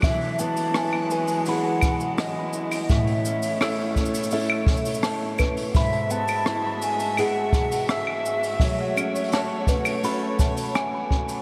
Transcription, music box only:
X:1
M:4/4
L:1/8
Q:1/4=84
K:E
V:1 name="Music box"
e z g B b z3 | z2 e' z e z a B | b z4 z e' z | e z a B b a g z |]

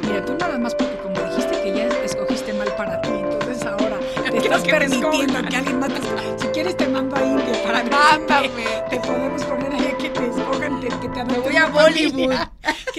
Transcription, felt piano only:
X:1
M:4/4
L:1/16
Q:"Swing 16ths" 1/4=80
K:Am
V:1 name="Felt piano"
[G,DFB]6 [G,DFB] [G,DFd]8- [G,DFd] | [D,DFc]6 [D,DFc] [D,DFc]3 [D,DFc]4 [D,DFB]2 | [A,EGc]6 [A,EGc] [A,EGd]8- [A,EGd] | [F,CEA]6 [F,CEA] [F,CEA]8- [F,CEA] |]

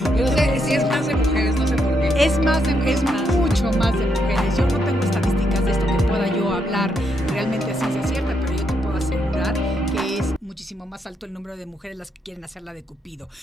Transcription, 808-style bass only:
X:1
M:4/4
L:1/16
Q:1/4=139
K:Cm
V:1 name="808-style bass" clef=bass
C,,3 C,6- C, C,,6 | C,,12 z2 C,,2 | G,,,3 G,,,6- G,,, G,,6 | G,,,6- G,,, G,,, z8 |
C,,3 C,6- C, C,,6 | C,,12 z2 C,,2 |]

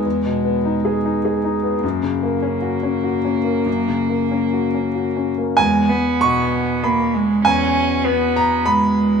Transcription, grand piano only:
X:1
M:3/4
L:1/8
Q:1/4=99
K:Elyd
V:1 name="Grand piano"
z6 | z6 | z6 | g2 c'2 b2 |
g3 a b2 |]
V:2 name="Grand piano"
(3[E,,B,] B,, B, (3D G D (3G D B, | (3F,, C, A, (3C F C (3F C A, | (3F,, C, A, (3C F C (3F C A, | E,,2 B,,4 |
E,,2 B,4 |]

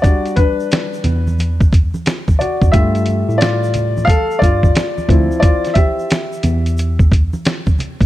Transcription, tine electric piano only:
X:1
M:4/4
L:1/16
Q:"Swing 16ths" 1/4=89
K:Ephr
V:1 name="Tine electric piano" clef=bass
z6 E,,4- E,, z4 ^F,, | G,,3 A,,4- A,, z2 G,,2 z2 D,, z | z6 E,,4- E,, z4 D,, |]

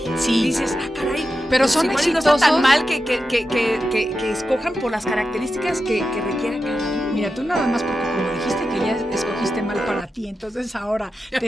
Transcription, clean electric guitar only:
X:1
M:4/4
L:1/16
Q:"Swing 16ths" 1/4=96
K:Em
V:1 name="Clean electric guitar"
B4 A2 G6 z2 A2 | A6 G2 F2 A4 G2 | F6 E2 D6 z2 | G4 B2 B2 A4 G3 z |]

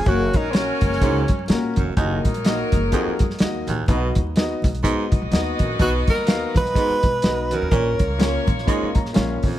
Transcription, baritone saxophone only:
X:1
M:4/4
L:1/8
Q:"Swing" 1/4=125
K:Cblyd
V:1 name="Baritone saxophone" clef=bass
G,, z3 A,, z2 G,, | E,, z3 F,, z2 E,, | C, z3 A,, z2 G,, | C, z3 A,, z2 G,, |
B,, z3 A,, z2 F,, |]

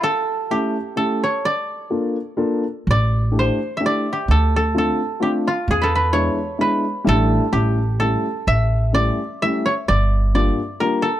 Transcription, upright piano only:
X:1
M:3/4
L:1/8
Q:1/4=128
K:Aphr
V:1 name="Upright piano"
z2 [A,^CEG] z [A,CEG] z | z2 [B,DFA] z [B,DFA] z | z2 [A,DEG] z [A,DEG] z | z2 [A,CDF] z [A,CDF] z |
z2 [^G,=B,DE] z [G,B,DE] z | [G,A,DE]2 [G,A,^CE] z [G,A,CE] z | z2 [G,A,^CE] z [G,A,CE] z | z2 [G,B,DF] z [G,B,DF] z |]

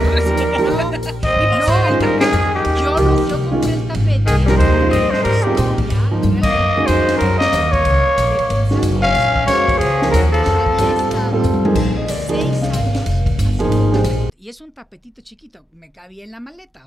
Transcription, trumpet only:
X:1
M:4/4
L:1/8
Q:"Swing" 1/4=184
K:Eb
V:1 name="Trumpet"
B6 z e- | [K:Gblyd] e2 c2 B A2 =G- | =G4- G z3 | z2 A B c2 e c |
B =G2 z4 e- | e2 c2 B e2 d- | d4- d z2 f- | f2 d2 A2 B =A- |
=A6 z2 | [K:Bbmix] z8 | z8 |]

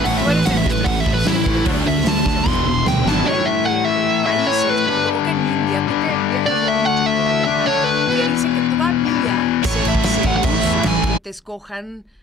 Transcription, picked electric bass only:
X:1
M:4/4
L:1/8
Q:1/4=150
K:Dlyd
V:1 name="Picked electric bass" clef=bass
A,,, A,,, A,,, A,,, A,,, A,,, A,,, A,,, | D,, D,, D,, D,, E,,, E,,, D,, G,,, | z8 | z8 |
z8 | z8 | A,,, A,,, A,,, A,,, A,,, E,, A,,, A,,, |]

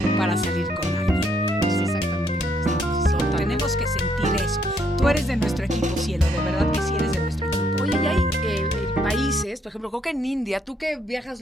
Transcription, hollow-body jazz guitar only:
X:1
M:4/4
L:1/8
Q:"Swing" 1/4=152
K:Cm
V:1 name="Hollow-body jazz guitar"
[_G,CE] z4 [G,CE] z2 | [F,=B,D] z4 [F,B,D] z2 | [E,B,D] z4 [F,A,EG] z2 | z [F,=B,D] z [F,B,D] z4 |
z [E,B,D] z [E,B,D] z4 | [F,A,EG] z4 [F,A,EG] z2 |]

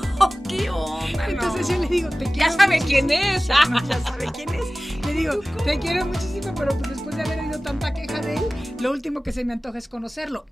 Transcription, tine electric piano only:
X:1
M:4/4
L:1/8
Q:1/4=108
K:Amix
V:1 name="Tine electric piano"
[A,B,D]4- [A,B,D] [A,B,DF] [A,B,D]2 | [A,C^DF]4- [A,CDF] z3 | [G,B,DF]4- [G,B,DF] [G,B,DF] [G,B,DE]2 | [G,B,DE]4- [G,B,DE] [G,B,DE] [A,B,DF]2 |]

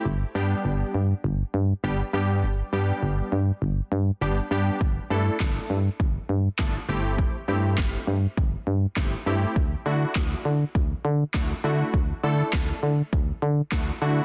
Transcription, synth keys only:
X:1
M:4/4
L:1/8
Q:1/4=101
K:G
V:1 name="Synth keys"
z [G,B,DG]2 z3 [G,B,DG] [G,B,DG] | z [G,B,DG]2 z3 [G,B,DG] [G,B,DG] | z [A,DEA]2 z3 [A,DEA] [A,CEG]- | [A,CEG] [A,CEG]2 z3 [A,CEG] [A,CEG] |
z [A,DEF]2 z3 [A,DEF] [A,DEF] | z [A,DEA]2 z3 [A,DEF] [A,DEF] |]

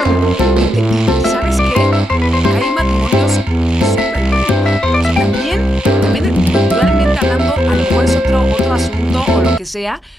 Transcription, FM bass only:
X:1
M:4/4
L:1/8
Q:1/4=176
K:C
V:1 name="FM bass" clef=bass
F,,2 C,,2 A,,2 C,, z | C,,2 G,,2 E,,2 G,, z | C,,2 G,,2 E,,2 G,, z | C,,2 G,,2 E,,2 G,, z |
C,,2 G,,2 E,,2 G,, z | C,,2 E,,2 E,,2 E,,2 | C,,2 E,,2 E,,2 E,,2 |]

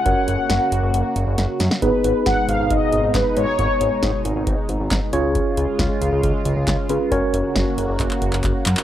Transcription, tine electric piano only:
X:1
M:4/4
L:1/8
Q:1/4=136
K:G#dor
V:1 name="Tine electric piano"
[CFAcf]8 | [B,DGB]8- | [B,DGB]6- [B,DGB] [CEGc]- | [CEGc]6- [CEGc] [CEGB] |
[CFAc]8 |]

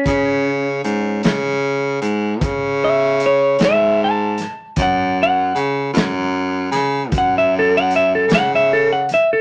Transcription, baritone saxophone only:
X:1
M:12/8
L:1/8
Q:3/8=51
K:C#dor
V:1 name="Baritone saxophone" clef=bass
C,2 G,, C,2 G,, C,3 G,,2 z | F,,2 C, F,,2 C, F,,3 C,2 z |]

